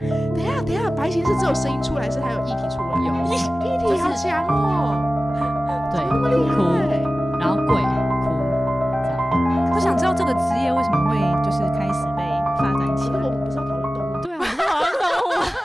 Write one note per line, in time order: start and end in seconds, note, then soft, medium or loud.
0.00 1.21 D2 soft
0.00 0.48 A2 soft
0.00 0.24 A4 soft
0.11 0.42 E5 medium
0.30 0.61 F4 soft
0.48 0.79 A2 soft
0.69 0.99 A4 soft
0.88 1.18 E5 soft
1.06 1.25 F4 soft
1.25 2.86 C2 medium
1.25 1.48 C6 medium
1.38 1.61 G5 soft
1.53 1.76 E5 soft
1.68 1.90 C6 soft
1.81 2.03 E5 soft
1.95 2.09 D5 soft
2.08 2.30 E5 soft
2.23 2.44 C6 soft
2.38 2.59 E5 soft
2.51 2.72 G5 soft
2.63 2.85 E5 soft
2.79 2.91 C6 soft
2.93 4.49 F2 soft
2.93 3.13 C6 medium
3.05 3.26 G#5 soft
3.19 3.40 F5 soft
3.30 3.52 C6 soft
3.45 3.66 F5 soft
3.60 3.72 E5 soft
3.70 3.92 F5 soft
3.85 4.06 C6 soft
3.96 4.18 F5 soft
4.11 4.32 G#5 soft
4.24 4.45 F5 soft
4.37 4.51 C6 soft
4.49 6.05 D2 medium
4.49 4.71 D6 medium
4.64 4.85 A5 soft
4.77 4.99 F5 soft
4.92 5.13 D6 soft
5.03 5.25 F5 soft
5.16 5.30 E5 soft
5.29 5.51 F5 soft
5.41 5.64 D6 medium
5.56 5.77 F5 soft
5.69 5.91 A5 soft
5.83 6.05 F5 soft
5.98 6.11 D6 soft
6.11 7.65 C#2 medium
6.11 6.31 D#6 medium
6.25 6.45 E5 soft
6.36 6.79 D#4 soft
6.36 6.58 E4 soft
6.49 6.71 D#6 medium
6.66 6.86 E5 soft
6.80 6.91 D#5 soft
6.91 7.11 E5 soft
7.05 7.25 D#6 soft
7.18 7.38 E5 medium
7.34 7.53 D#6 soft
7.44 7.70 D#4 soft
7.44 7.65 E5 soft
7.58 7.70 D#6 medium
7.68 9.25 C2 medium
7.68 7.90 C6 medium
7.84 8.04 G5 medium
7.97 8.17 E5 soft
8.10 8.31 C6 medium
8.26 8.45 E5 medium
8.39 8.51 D5 soft
8.52 8.72 E5 soft
8.67 8.86 C6 soft
8.81 9.00 E5 medium
8.93 9.13 G5 medium
9.04 9.25 E5 medium
9.19 9.30 C6 medium
9.32 10.88 F2 medium
9.32 9.52 C6 medium
9.45 9.66 G#5 medium
9.57 9.78 F5 soft
9.71 9.92 C6 medium
9.82 10.04 F5 medium
9.96 10.10 E5 soft
10.09 10.31 F5 medium
10.21 10.44 C6 medium
10.35 10.58 F5 medium
10.50 10.72 G#5 medium
10.64 10.86 F5 medium
10.77 10.90 C6 medium
10.93 12.55 D2 medium
10.93 11.13 D6 medium
11.06 11.27 A5 soft
11.21 11.41 F5 medium
11.33 11.54 D6 soft
11.48 11.68 F5 soft
11.62 11.74 E5 soft
11.75 11.96 F5 medium
11.89 12.11 D6 medium
12.02 12.24 F5 soft
12.17 12.39 A5 soft
12.30 12.52 F5 soft
12.46 12.59 D6 soft
12.59 14.25 C#2 medium
12.59 12.81 D#6 medium
12.75 12.97 C#6 soft
12.88 13.10 E5 soft
13.01 13.24 D#6 soft
13.13 13.37 E5 soft
13.28 13.43 D#5 soft
13.42 13.65 E5 soft
13.57 13.80 D#6 soft
13.70 13.93 E5 soft
13.84 14.08 C#6 soft
14.00 14.23 E5 soft
14.14 14.25 D#6 soft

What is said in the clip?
等一下，等下，白琴是只有声音出来，还是还有液体出来？有液就是体好强哦，对怎么那么厉害？然后跪哭，我想知道这个职业为什么会就是开始被发展起来。可是我们不是要讨论动物吗？对啊，我们讨论动物。